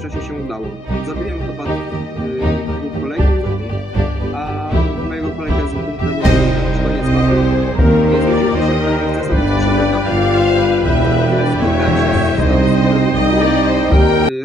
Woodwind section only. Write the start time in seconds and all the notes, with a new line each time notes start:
6.23 G3 G4 C5 G5
7.78 A#4
9.31 B4
12.37 G3 G4 C5 G5
13.91 A#4